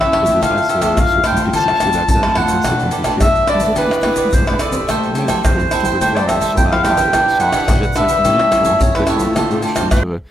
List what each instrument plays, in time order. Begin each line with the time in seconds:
Already playing: nylon-string guitar E3, clarinet E5
0.01 nylon-string guitar G3 C#4 E4, cavaquinho A4 C#5 E5, pandeiro, tamborim, high agogo, shaker
0.12 cavaquinho G4 A4 C#5 E5, pandeiro, tamborim, high agogo
0.25 nylon-string guitar A3 C4 F4, cavaquinho A4 C#5 E5, pandeiro, shaker, surdo
0.41 nylon-string guitar D3, cavaquinho D4 A4 C5 F5, clarinet F5, pandeiro, tamborim, low agogo, shaker, surdo
0.58 pandeiro, shaker
0.69 cavaquinho D4 A4 C5 F5, clarinet E5, pandeiro, low agogo, shaker
0.81 nylon-string guitar A3 C4 F4, cavaquinho D4 A4 C5 F5, pandeiro, tamborim, low agogo, shaker, surdo
0.97 nylon-string guitar A2, clarinet F5, pandeiro, tamborim, shaker, surdo
1.12 pandeiro, shaker
1.24 nylon-string guitar A3 C4 F4, cavaquinho D4 A4 C5 F5, clarinet G5, pandeiro, tamborim, high agogo, shaker
1.37 cavaquinho A4 C5 F5, pandeiro, shaker, surdo
1.53 nylon-string guitar D3, cavaquinho D4 A4 C5 F5, clarinet A5, pandeiro, low agogo, shaker, surdo
1.68 cavaquinho A4 C5 F5, pandeiro, tamborim, shaker
1.80 nylon-string guitar A3 C4 F4, cavaquinho D4 A4 C5 F5, pandeiro, tamborim, low agogo, shaker, surdo
1.93 cavaquinho D4 A4 C5 F5, pandeiro, shaker, surdo
2.08 nylon-string guitar A2, clarinet A5, pandeiro, shaker, surdo
2.23 nylon-string guitar A3 C4 F4, cavaquinho A4 C5 F5, pandeiro, tamborim, high agogo, shaker
2.35 cavaquinho D4 A4 C5 F5, clarinet F#5, pandeiro, tamborim, high agogo
2.48 cavaquinho A4 C5 F5, pandeiro, shaker, surdo
2.64 nylon-string guitar B2 A3 D4 F#4, cavaquinho D4 A4 B4 D5, pandeiro, tamborim, low agogo, shaker, surdo
2.80 pandeiro, shaker
2.91 cavaquinho D4 A4 B4 D5, pandeiro, low agogo, shaker
3.04 nylon-string guitar A3 D4 F#4, cavaquinho D4 A4 B4 D5, pandeiro, tamborim, low agogo, shaker, surdo
3.20 nylon-string guitar F#3, clarinet E5, pandeiro, tamborim, shaker, surdo
3.35 pandeiro, shaker
3.47 nylon-string guitar A3 D4 F#4, cavaquinho D4 A4 B4 D5, clarinet D5, pandeiro, tamborim, high agogo, shaker
3.60 cavaquinho A4 B4 D5, pandeiro, shaker, surdo
3.76 nylon-string guitar E3 B3 D4 G#4, cavaquinho E4 G#4 B4 D5, clarinet B4, pandeiro, low agogo, shaker, surdo
3.91 cavaquinho G#4 B4 D5, pandeiro, tamborim, shaker
4.03 nylon-string guitar B3 D4 G#4, cavaquinho E4 G#4 B4 D5, pandeiro, tamborim, low agogo, surdo
4.16 cavaquinho E4 G#4 B4 D5, pandeiro, shaker, surdo
4.33 nylon-string guitar B2, clarinet C5, pandeiro, shaker, surdo
4.47 nylon-string guitar B3 D4 G#4, cavaquinho G#4 B4 D5, clarinet B4, pandeiro, tamborim, high agogo, shaker
4.59 cavaquinho E4 G#4 B4 D5, clarinet A4, pandeiro, tamborim, high agogo, shaker
4.72 nylon-string guitar E4 G4 C5, cavaquinho G#4 B4 D5, pandeiro, shaker, surdo
4.89 nylon-string guitar A3, cavaquinho A4 C5 E5 G5, pandeiro, tamborim, low agogo, shaker, surdo
5.03 pandeiro, shaker
5.15 cavaquinho A4 C5 E5 G5, pandeiro, low agogo, shaker
5.28 nylon-string guitar E4 G4 C5, cavaquinho A4 C5 E5 G5, pandeiro, tamborim, low agogo, shaker, surdo
5.45 nylon-string guitar E3, clarinet C5, pandeiro, tamborim, shaker, surdo
5.60 pandeiro, shaker
5.71 nylon-string guitar E4 G4 C5, cavaquinho A4 C5 E5 G5, pandeiro, tamborim, high agogo, shaker
5.85 cavaquinho C5 E5 G5, pandeiro, shaker, surdo
6.01 nylon-string guitar A3, cavaquinho A4 C5 E5 G5, clarinet C5, pandeiro, low agogo, shaker, surdo
6.16 cavaquinho C5 E5 G5, clarinet D5, pandeiro, tamborim, shaker
6.27 nylon-string guitar E4 G4 C5, cavaquinho A4 C5 E5 G5, clarinet E5, pandeiro, tamborim, low agogo, shaker, surdo
6.41 cavaquinho A4 C5 E5 G5, pandeiro, shaker, surdo
6.57 nylon-string guitar E3, clarinet G5, pandeiro, shaker, surdo
6.71 nylon-string guitar E4 G4 C5, cavaquinho C5 E5 G5, clarinet F5, pandeiro, tamborim, high agogo, shaker
6.83 cavaquinho A4 C5 E5 G5, clarinet G5, pandeiro, tamborim, high agogo, shaker
6.97 nylon-string guitar D4 G4 B4, cavaquinho C5 E5 G5, pandeiro, shaker, surdo
7.12 nylon-string guitar E3, cavaquinho D4 G4 B4 E5, pandeiro, tamborim, low agogo, shaker, surdo
7.28 pandeiro, shaker
7.40 cavaquinho D4 G4 B4 E5, clarinet F#5, pandeiro, low agogo, shaker
7.52 nylon-string guitar D4 G4 B4, cavaquinho D4 G4 B4 E5, pandeiro, tamborim, low agogo, shaker, surdo
7.68 nylon-string guitar B2, pandeiro, tamborim, shaker, surdo
7.83 pandeiro, shaker
7.95 nylon-string guitar D4 G4 B4, cavaquinho D4 G4 B4 E5, clarinet E5, pandeiro, tamborim, high agogo, shaker
8.08 cavaquinho G4 B4 E5, pandeiro, shaker, surdo
8.24 nylon-string guitar A2 G3 C#4 E4, cavaquinho G4 A4 C#5 E5, pandeiro, low agogo, shaker, surdo
8.39 cavaquinho A4 C#5 E5, pandeiro, tamborim, shaker
8.51 nylon-string guitar G3 C#4 E4, cavaquinho G4 A4 C#5 E5, pandeiro, tamborim, low agogo, shaker, surdo
8.65 cavaquinho G4 A4 C#5 E5, pandeiro, shaker, surdo
8.80 nylon-string guitar E3, clarinet C#5, pandeiro, shaker, surdo
8.95 nylon-string guitar G3 C#4 E4, cavaquinho A4 C#5 E5, clarinet B4, pandeiro, tamborim, high agogo, shaker
9.07 cavaquinho G4 A4 C#5 E5, clarinet A4, pandeiro, tamborim, high agogo, shaker
9.19 nylon-string guitar A3 C4 F4, cavaquinho A4 C#5 E5, pandeiro, shaker, surdo
9.36 nylon-string guitar D3, cavaquinho D4 A4 C5 F5, pandeiro, tamborim, low agogo, shaker, surdo
9.51 nylon-string guitar A3 C4 F4, pandeiro, shaker
9.62 cavaquinho D4 A4 C5 F5, pandeiro, low agogo, shaker
9.76 cavaquinho D4 A4 C5 F5, pandeiro, tamborim, low agogo, shaker, surdo
9.91 nylon-string guitar A2 A3 C4 F4, clarinet C5, pandeiro, tamborim, shaker, surdo